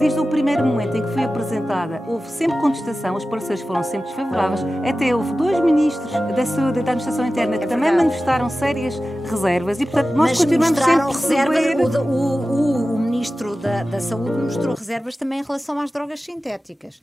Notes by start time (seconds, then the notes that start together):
Already playing: G#2 D#3 C4 D#4 F#4 C5 D#5
0.55 A#2 F5
0.59 G#4 C#5
0.89 F3
1.18 G#3 F5 G#5
1.22 C#5
1.52 C#4
2.47 C#3 F5 A#5
2.78 G#3
3.09 C4
3.41 F4
3.74 C5 F5 G#5
4.31 F#2 A#4 C#5 F#5
4.61 C#3
4.90 A#3
5.20 C#4
5.51 A#4 C#5 F5
6.11 G#2 C5 F5
6.43 D#3
6.75 C4
7.06 D#4
7.38 F#4 C5 D#5
7.98 F2 C5 D#5 G#5
8.31 C3
8.64 G#3
8.94 C4
9.93 A#2 A#4 D#5
10.26 F3
10.57 A#3
10.90 C#4
11.23 F4 C#5
11.53 F4 C#5
11.82 A#2
12.12 F3
12.42 A#3
12.74 C#4
13.65 A#2
13.97 F3
14.26 G#3 D4 A#4
14.54 F3 D4 A#4